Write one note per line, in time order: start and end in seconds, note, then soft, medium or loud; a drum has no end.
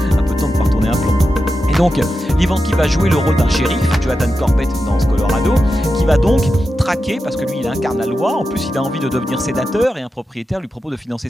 0.00 0.11 G3 medium
0.00 0.12 C4 medium
0.00 0.12 D4 medium
0.00 0.12 D#4 medium
0.00 2.30 F4 loud
0.00 1.21 G4 loud
0.00 0.12 A#4 loud
0.00 2.25 C5 medium
0.00 2.25 D5 medium
0.00 2.06 A#5 medium
0.00 shaker medium
0.11 0.52 C2 loud
0.11 0.45 G3 medium
0.11 0.45 C4 medium
0.11 0.45 D4 medium
0.11 0.45 D#4 medium
0.11 0.45 A#4 loud
0.11 2.27 C6 medium
0.11 kick loud
0.11 shaker medium
0.28 shaker medium
0.38 open hi-hat soft
0.38 high conga medium
0.38 shaker medium
0.54 0.83 C2 medium
0.54 0.86 G3 medium
0.54 0.86 C4 medium
0.54 0.87 D4 medium
0.54 0.87 D#4 medium
0.54 0.87 C5 loud
0.54 shaker medium
0.65 kick loud
0.65 shaker medium
0.81 1.07 A#1 loud
0.81 mid tom loud
0.81 high conga medium
0.81 shaker medium
0.93 1.16 G3 medium
0.93 1.16 C4 medium
0.93 1.16 D4 medium
0.93 1.16 D#4 medium
0.93 1.16 A#4 loud
0.93 open hi-hat medium
0.93 low conga medium
0.93 shaker loud
1.08 1.20 C2 medium
1.08 high conga medium
1.08 shaker medium
1.20 1.61 C2 loud
1.20 1.75 G3 medium
1.20 1.75 C4 medium
1.20 1.75 D4 medium
1.20 1.75 D#4 medium
1.20 1.75 G4 loud
1.20 kick loud
1.20 low conga medium
1.20 shaker medium
1.36 cross-stick loud
1.36 high conga medium
1.36 shaker medium
1.47 cross-stick loud
1.47 open hi-hat medium
1.47 shaker medium
1.63 1.74 A#1 loud
1.63 shaker soft
1.75 kick loud
1.75 clap medium
1.75 shaker medium
1.91 2.23 G3 medium
1.91 2.23 C4 medium
1.91 2.23 D4 medium
1.91 2.23 D#4 medium
1.91 2.23 A#4 medium
1.91 shaker medium
2.02 cross-stick loud
2.02 open hi-hat medium
2.02 high conga medium
2.02 low conga medium
2.02 shaker loud
2.18 shaker medium
2.29 2.70 D#2 loud
2.29 2.63 F#3 medium
2.29 2.63 C#4 medium
2.29 2.63 D#4 medium
2.29 2.63 F4 medium
2.29 2.64 A#4 loud
2.29 4.45 C#5 medium
2.29 4.45 D#5 medium
2.29 4.45 F5 medium
2.29 4.45 D#6 medium
2.29 kick loud
2.29 shaker medium
2.46 shaker medium
2.56 open hi-hat soft
2.56 high conga medium
2.56 shaker medium
2.72 2.98 C#2 loud
2.72 3.04 F#3 medium
2.72 3.05 C#4 medium
2.72 3.05 D#4 medium
2.72 3.05 F4 medium
2.72 3.05 A#4 loud
2.72 cross-stick loud
2.72 shaker medium
2.83 kick loud
2.83 shaker medium
3.00 3.25 F2 medium
3.00 mid tom medium
3.00 high conga medium
3.00 shaker medium
3.11 3.34 F#3 medium
3.11 3.34 C#4 medium
3.11 3.34 D#4 medium
3.11 3.34 F4 medium
3.11 3.34 A#4 loud
3.11 cross-stick loud
3.11 open hi-hat medium
3.11 low conga medium
3.11 shaker medium
3.27 3.38 D#2 medium
3.27 high conga medium
3.27 shaker medium
3.38 3.79 C#2 loud
3.38 3.93 F#3 medium
3.38 3.93 C#4 medium
3.38 3.93 D#4 medium
3.38 3.93 F4 medium
3.38 3.47 G#4 medium
3.38 kick loud
3.38 low conga medium
3.38 shaker medium
3.46 3.97 A#4 loud
3.54 cross-stick loud
3.54 high conga medium
3.54 shaker medium
3.65 cross-stick loud
3.65 open hi-hat medium
3.65 shaker medium
3.81 4.18 D#2 medium
3.81 shaker soft
3.93 4.09 G#4 medium
3.93 4.08 F5 medium
3.93 kick loud
3.93 clap medium
3.93 shaker medium
4.09 4.20 A#4 medium
4.09 4.20 F#5 medium
4.09 shaker medium
4.20 4.46 C#2 medium
4.20 4.36 F#4 medium
4.20 4.36 D#5 medium
4.20 cross-stick medium
4.20 open hi-hat medium
4.20 high conga medium
4.20 low conga medium
4.20 shaker loud
4.36 4.47 F4 medium
4.36 4.62 C#5 medium
4.36 shaker medium
4.47 4.88 A#1 loud
4.47 4.81 G#3 medium
4.47 4.81 C4 medium
4.47 4.81 C#4 medium
4.47 4.82 F4 medium
4.47 6.43 A#4 medium
4.47 4.82 A#4 loud
4.47 6.44 G#5 medium
4.47 6.39 A#5 medium
4.47 6.64 C6 medium
4.47 kick loud
4.47 shaker medium
4.64 shaker medium
4.74 open hi-hat soft
4.74 high conga medium
4.74 shaker medium
4.90 5.16 A#1 loud
4.90 5.23 G#3 medium
4.90 5.23 C4 medium
4.90 5.23 C#4 medium
4.90 5.23 F4 medium
4.90 5.23 C5 loud
5.01 kick loud
5.01 shaker medium
5.18 5.44 G#1 loud
5.18 high conga medium
5.18 shaker medium
5.29 5.52 G#3 medium
5.29 5.52 C4 medium
5.29 5.52 C#4 medium
5.29 5.52 F4 medium
5.29 5.53 A#4 loud
5.29 cross-stick loud
5.29 open hi-hat medium
5.29 low conga medium
5.29 shaker loud
5.45 5.56 A#1 medium
5.45 high conga medium
5.45 shaker medium
5.56 5.97 A#1 loud
5.56 6.11 G#3 medium
5.56 6.11 C#4 medium
5.56 6.12 F4 medium
5.56 6.11 C5 medium
5.56 6.12 C#5 loud
5.56 kick loud
5.56 high tom medium
5.56 low conga medium
5.56 shaker medium
5.72 high tom medium
5.72 high conga medium
5.72 shaker medium
5.84 6.62 A#4 loud
5.84 open hi-hat medium
5.84 mid tom medium
5.84 shaker medium
5.99 6.10 G#1 loud
5.99 mid tom medium
5.99 shaker soft
6.11 6.26 A#1 medium
6.11 kick loud
6.11 mid tom medium
6.11 shaker medium
6.27 6.38 A#1 medium
6.27 6.59 G#3 medium
6.27 6.59 C#4 medium
6.27 6.59 F4 medium
6.27 6.59 C5 medium
6.27 6.59 C#5 loud
6.27 mid tom medium
6.27 shaker medium
6.38 floor tom loud
6.38 open hi-hat medium
6.38 high conga medium
6.38 low conga medium
6.38 shaker loud
6.54 6.65 C2 medium
6.54 floor tom loud
6.54 shaker medium
6.65 6.99 G3 medium
6.65 7.00 C4 medium
6.65 7.00 D4 medium
6.65 7.00 D#4 medium
6.65 7.00 A#4 medium
6.65 9.86 C5 medium
6.65 7.17 C5 loud
6.65 9.86 D5 medium
6.65 9.86 A#5 medium
6.65 9.86 D6 medium
6.65 shaker medium
6.82 shaker soft
6.93 high conga medium
6.93 shaker medium
7.09 7.30 G3 medium
7.09 7.30 C4 medium
7.09 7.30 D4 medium
7.09 7.30 D#4 medium
7.09 7.30 A#4 medium
7.09 shaker medium
7.19 7.61 C5 loud
7.19 shaker medium
7.36 7.68 G3 medium
7.36 7.68 C4 medium
7.36 7.68 D4 medium
7.36 7.69 D#4 medium
7.36 7.69 F4 medium
7.36 high conga medium
7.36 shaker medium
7.48 shaker medium
7.63 7.69 A#4 medium
7.63 high conga medium
7.63 shaker medium
7.74 8.09 G3 medium
7.74 8.09 C4 medium
7.74 8.09 D4 medium
7.74 8.09 D#4 medium
7.74 8.09 F4 medium
7.74 8.53 G4 medium
7.74 low conga medium
7.74 shaker medium
7.90 high conga medium
7.90 shaker medium
8.02 shaker medium
8.18 8.39 G3 medium
8.18 8.39 C4 medium
8.18 8.39 D4 medium
8.18 8.39 D#4 medium
8.18 8.40 A#4 medium
8.18 shaker soft
8.29 shaker medium
8.45 8.77 G3 medium
8.45 8.77 C4 medium
8.45 8.77 D4 medium
8.45 8.78 D#4 medium
8.45 8.78 F4 medium
8.45 shaker soft
8.56 low conga medium
8.56 shaker loud
8.73 shaker soft
8.84 9.18 G3 medium
8.84 9.18 C4 medium
8.84 9.18 D4 medium
8.84 9.18 D#4 medium
8.84 9.18 A#4 medium
8.84 shaker medium
9.00 shaker soft
9.11 high conga medium
9.11 shaker medium
9.27 9.48 G3 medium
9.27 9.48 C4 medium
9.27 9.48 D4 medium
9.27 9.48 D#4 medium
9.27 9.49 A#4 loud
9.27 shaker medium
9.38 shaker medium
9.54 9.86 G3 medium
9.54 9.86 C4 medium
9.54 9.86 D4 medium
9.54 9.86 D#4 medium
9.54 9.86 A#4 medium
9.54 high conga medium
9.54 shaker medium
9.66 shaker medium
9.81 high conga medium
9.81 shaker medium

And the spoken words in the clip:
un peu de temps pour pouvoir tourner un plan. Et donc, Livanki va jouer le rôle d'un shérif, Jonathan Corbett dans ce Colorado, qui va donc traquer, parce que lui, il incarne la loi. En plus, il a envie de devenir sédateur et un propriétaire lui propose de financer